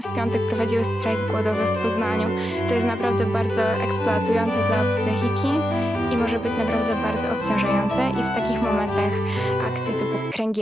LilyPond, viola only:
\new Staff \with { instrumentName = "Viola" } { \time 3/4 \key g \major \tempo 4 = 122 g'8 g'8 g'8 g'8 e'8 e'8 | fis'8 fis'8 fis'8 fis'8 fis'8 fis'8 | g'8 g'8 g'8 g'8 d'8 d'8 | b8 b8 b8 b8 b8 b8 |
b8 b8 b8 b8 b8 b8 | e'8 e'8 e'8 e'8 fis'8 fis'8 | g'4 g'8 fis'8 e'4 | }